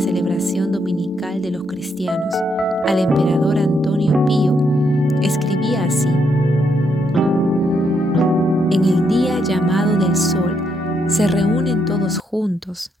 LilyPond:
<<
  \new Staff \with { instrumentName = "Tine electric piano" } { \time 4/4 \key e \dorian \tempo 4 = 59 r2 e''16 <a' fis''>16 e''16 <e' cis''>8 r8. | r1 | r1 | }
  \new Staff \with { instrumentName = "Tine electric piano" } { \time 4/4 \key e \dorian <fis a cis' e' a'>2. <d ees bes c' d' g'>4 | <d a b cis' fis'>2. <f g aes c' ees' g'>4 | <e g b d' fis'>1 | }
  \new Staff \with { instrumentName = "Ambient pad" } { \clef bass \time 4/4 \key e \dorian r1 | <b, d fis cis' a'>2. r4 | <e, e g d' fis'>1 | }
>>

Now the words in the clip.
celebración dominical de los cristianos al emperador Antonio Pío, escribía así. En el día llamado del sol se reúnen todos juntos,